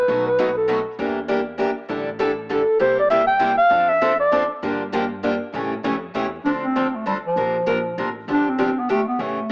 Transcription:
Already playing: B4
0.08 B1 B2 F#3 A3 D#4 F#4 B4
0.27 B4
0.38 B2 F#3 A3 D#4 F#4 B4
0.57 A4
0.68 B2 F#3 A3 D#4 F#4 B4
0.99 E2 E3 G3 A#3 D4 E4 G4 A#4
1.28 E3 G3 A#3 D4 E4 G4 A#4
1.58 E3 G3 A#3 D4 E4 G4 A#4
1.89 A1 D3 G3 D4 E4 A4
2.19 D3 G3 D4 E4 A4
2.50 D3 G3 D4 E4 A4
2.79 C2 C3 G3 A#3 E4 G4 C5
2.99 D5
3.10 C3 G3 A#3 E4 G4 E5
3.27 G5
3.39 C3 G3 A#3 E4 G4
3.58 F5
3.70 F2 F3 C4 D4 A4
3.89 E5
4.01 F3 C4 D4 A4
4.20 D5
4.31 F3 C4 D4 A4
4.62 G2 D3 F3 A#3 D4 G4
4.93 D3 F3 A#3 D4 G4
5.23 D3 F3 A#3 D4 G4
5.54 A2 C#3 E3 G3 A3 C#4 E4 G4 A4
5.84 F2 C#3 E3 G3 A3 C#4 E4 G4 A4
6.14 E2 C#3 E3 G3 A3 C#4 E4 G4 A4
6.45 D2 D3 F3 C4 D4 A4
6.63 C4
6.75 D3 F3 C4 D4 A4
6.95 A3
7.06 D3 F3 G3 C4 D4 A4
7.27 F3
7.36 A#1 C3 F3 A#3 D4 A#4
7.66 A#1 C3 F3 A#3 D4 A#4
7.98 A1 C3 F3 A#3 D4 A#4
8.28 G1 D3 F3 B3 D4 G4
8.49 C4
8.58 D3 F3 B3 D4 G4
8.80 B3
8.89 D3 F3 A3 B3 D4 G4
9.08 B3
9.19 A1 C#3 E3 A3 C#4 G4

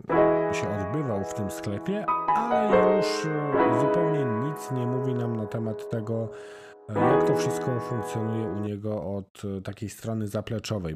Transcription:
0.09 E3 E4 F#4
0.15 G#4 D#5
2.08 B5 D#6
2.28 G#5 B5
2.51 D#5 F#5
2.69 G#3 D#4 F#4 A4 C5
3.52 C#3 G#3 D#4
3.57 E4 F#4 B4
6.96 E3 B3 D#4
7.01 F#4 G4
7.10 G#4

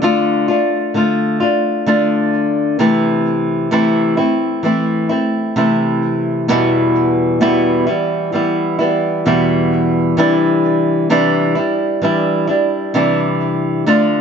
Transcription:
0.02 D3 A3 D4 F4
0.48 A3 D4 F4
0.94 D3 A3 D4 F4
1.40 A3 D4 F4
1.86 D3 A3 D4 F4
2.79 C3 E3 A3 C4 E4
3.71 C3 E3 A3 C4 E4
4.17 A3 C4 E4
4.63 E3 A3 C4 E4
5.09 A3 C4 E4
5.56 C3 E3 A3 C4 E4
6.48 E2 B2 E3 G3 B3 E4
7.41 E2 B2 E3 G3 B3 E4
7.87 E3 G3 B3 E4
8.32 E3 G3 B3 E4
8.79 E3 G3 B3 E4
9.25 E2 B2 E3 G3 B3 E4
10.17 C3 E3 G3 D4 E4
11.10 C3 E3 G3 D4 E4
11.55 G3 D4 E4
12.02 E3 G3 D4 E4
12.47 G3 D4 E4
12.94 C3 E3 G3 D4 E4
13.86 D3 A3 D4 F4

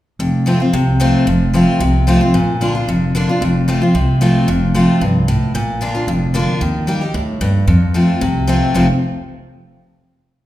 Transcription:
0.19 F1 F2
0.46 F3 A3 C4 F4
0.60 C4 F4
0.73 C2 C3
1.00 F3 A3 C4 F4
1.27 F1 F2
1.54 F3 A3 C4 F4
1.80 C2 C3
2.07 F3 A3 C4 F4
2.21 C4 F4
2.34 A#1 A#2
2.61 D3 A#3 D4 F4
2.75 D4 F4
2.88 F1 F2
3.15 D3 A#3 D4 F4
3.29 D4 F4
3.41 F1 F2
3.68 F3 A3 C4 F4
3.82 C4 F4
3.94 C2 C3
4.21 F3 A3 C4 F4
4.47 F1 F2
4.74 F3 A3 C4 F4
5.01 C2 G2
5.28 A2
5.54 A#1 A#2
5.81 D3 A#3 D4 F4
5.95 D4 F4
6.07 F1 F2
6.34 D3 A#3 D4 F4
6.61 D#2 D#3
6.87 G3 A#3 D#4 G4
7.01 D#4 G4
7.14 D2 A2
7.41 D#2 G2
7.67 F2
7.94 F3 A3 C4 F4
8.21 C2 C3
8.47 F3 A3 C4 F4
8.74 F1 F2 C3 F3 A3 C4 F4

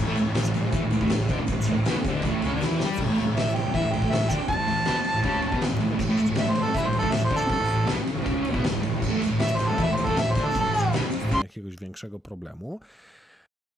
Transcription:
0.06 A1 A2 A3
0.16 muted distorted electric guitar stroke, muted picked electric bass stroke, ride, shaker
0.26 A1 A2
0.35 A1 A2, snare, ride, shaker
0.45 A1 A2
0.54 A1 A2, ride, shaker
0.65 muted picked electric bass stroke, muted distorted electric guitar stroke
0.72 E2 E3 E4, kick, ride, shaker
0.82 A1 A2
0.90 A1 A2, ride, shaker
1.01 A1 A2 A3, kick
1.09 A1 A2, snare, ride, shaker
1.20 A1 A2
1.28 D2 D3 D4, kick, ride, shaker
1.40 muted picked electric bass stroke, muted distorted electric guitar stroke
1.47 muted picked electric bass stroke, muted distorted electric guitar stroke, kick, ride, shaker
1.58 A1 A2
1.66 A1 A2, ride, shaker
1.85 B1 B2 B3, snare, ride, shaker
1.97 muted distorted electric guitar stroke, muted picked electric bass stroke
2.04 D2, kick, ride, shaker
2.09 D3 D4
2.22 A1 A2, kick, ride, shaker
2.26 A3
2.42 C#2 C#3 C#4, ride, shaker
2.53 D2 D3 D4
2.61 E2 E3, snare, shaker
2.66 E4
2.80 G2 G3 G4, snare, shaker
2.98 A1 A2, kick, crash
3.09 A1 A2 A3
3.18 muted picked electric bass stroke, muted distorted electric guitar stroke, snare, ride
3.29 A1 A2
3.37 A1 A2 E5, snare, ride
3.46 A1 A2
3.55 A1 A2 G5, ride
3.66 muted distorted electric guitar stroke, muted picked electric bass stroke
3.74 E2 E3 E4 E5, kick, ride
3.84 A1 A2
3.92 A1 A2 G5, ride
4.02 A1 A2 A3, kick
4.11 A1 A2 E5, snare, ride
4.22 A1 A2
4.30 D2 D3 D4 G5, kick, ride
4.40 muted distorted electric guitar stroke, muted picked electric bass stroke
4.48 A5, muted picked electric bass stroke, muted distorted electric guitar stroke, kick, ride
4.58 A1 A2
4.67 A1 A2, snare, ride
4.85 B1 B2 B3, snare, ride
4.96 muted distorted electric guitar stroke, muted picked electric bass stroke
5.05 ride
5.14 A1 A2
5.23 C#2 C#3 C#4, kick, ride
5.42 muted distorted electric guitar stroke, muted picked electric bass stroke, ride
5.52 B1 B2 B3, kick
5.61 muted distorted electric guitar stroke, muted picked electric bass stroke, snare, ride
5.70 A1 A2
5.79 A1 A2, ride
5.89 A1 A2
5.99 A1 A2, kick, crash
6.07 A1 A2 A3
6.16 muted picked electric bass stroke, muted distorted electric guitar stroke, ride
6.26 A1 A2
6.35 A1 A2 E5, snare, ride
6.44 A1 A2
6.50 A1 C5
6.55 A2, ride
6.63 A4, muted picked electric bass stroke, muted distorted electric guitar stroke
6.75 E2 E3 E4 E5, kick, ride
6.83 A1 A2 C5
6.93 A1 A2, ride
6.99 A2 A4, kick
7.03 A1 A3
7.12 A1 A2 E5, snare, ride
7.21 A1 A2 C5
7.30 D2 D3 D4, kick, ride
7.36 A4, muted distorted electric guitar stroke
7.41 muted picked electric bass stroke
7.49 A4, muted distorted electric guitar stroke, muted picked electric bass stroke, kick, ride
7.59 A1 A2
7.68 A1 A2, ride
7.86 B1 B2 B3, snare, ride
7.96 muted distorted electric guitar stroke, muted picked electric bass stroke
8.07 ride
8.15 A1 A2
8.23 C#2 C#3 C#4, kick, ride
8.43 muted distorted electric guitar stroke, muted picked electric bass stroke, ride
8.52 B1 B2 B3, kick
8.60 muted distorted electric guitar stroke, ride
8.65 muted picked electric bass stroke, snare
8.69 A2
8.75 A1
8.80 A2, ride
8.85 A1 A2
8.94 A1
8.98 A1 A2, kick, crash
9.03 shaker
9.09 A2 A3
9.14 A1
9.20 muted distorted electric guitar stroke, snare, ride, shaker
9.24 A2, muted picked electric bass stroke
9.33 A1
9.39 A1 A2 E5, snare, ride, shaker
9.49 A1 A2
9.56 A2 C5, shaker
9.60 A1, ride
9.68 A4, muted distorted electric guitar stroke
9.72 muted picked electric bass stroke
9.78 E2 E3 E4, kick, ride, shaker
9.83 E5
9.88 A1 A2
9.95 C5, ride, shaker
10.00 A1 A2
10.06 A1 A2 A4, kick, shaker
10.10 A3
10.17 A1 A2 E5, snare, ride, shaker
10.27 A1 A2
10.32 C5, kick, ride, shaker
10.37 D2 D3 D4
10.45 A4, muted distorted electric guitar stroke, muted picked electric bass stroke
10.55 A4, muted picked electric bass stroke, muted distorted electric guitar stroke, kick, ride, shaker
10.66 A1 A2
10.74 A1 A2, snare, ride, shaker
10.92 B1 B2 B3, snare, ride, shaker
11.04 muted picked electric bass stroke, muted distorted electric guitar stroke
11.10 ride, shaker
11.21 A1 A2
11.31 C#2 C#3 C#4 C6, kick, ride, shaker

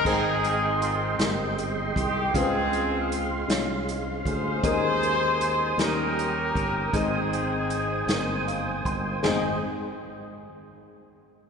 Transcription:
0.05 G#1 G#2 G#3 C4 D#4 G#4 C5 D#5 G5 C6, kick, crash
0.44 closed hi-hat
0.81 C4 F4, closed hi-hat
1.19 G1 G#3 D#4 G4 A#4, snare, closed hi-hat
1.58 closed hi-hat
1.96 C2 G4, kick, closed hi-hat
2.33 C#2 C#3 G#3 C4 F4 G#4 B4 F5, kick, closed hi-hat
2.41 C5
2.73 closed hi-hat
3.12 closed hi-hat
3.48 C2 G#3 C#4 D#4 C#5, snare, closed hi-hat
3.55 F4
3.89 closed hi-hat
4.25 D2 G#4 C5, kick, closed hi-hat
4.62 D#2 D#3 G#3 C#4 D#4 A#4 G#5 D#6, kick, closed hi-hat
5.03 closed hi-hat
5.41 closed hi-hat
5.77 D#2 D#3 G3 C#4 D#4 G4 A4 A#4 G5 D#6, snare, closed hi-hat
5.85 A#4
6.19 closed hi-hat
6.55 G1, kick, closed hi-hat
6.93 G#1 G#2 G#3 C4 D#4 G#4 C5 G#5, kick, closed hi-hat
6.97 G#4
7.33 closed hi-hat
7.70 closed hi-hat
8.07 G1 G#3 A#3 D#4 A#4, snare, closed hi-hat
8.15 C4
8.47 F5, closed hi-hat
8.66 G#5
8.85 G1 C6, kick, closed hi-hat
9.22 G#1 G#3 C4 D#4 G#4 C5 D#5 G5, snare, floor tom, crash

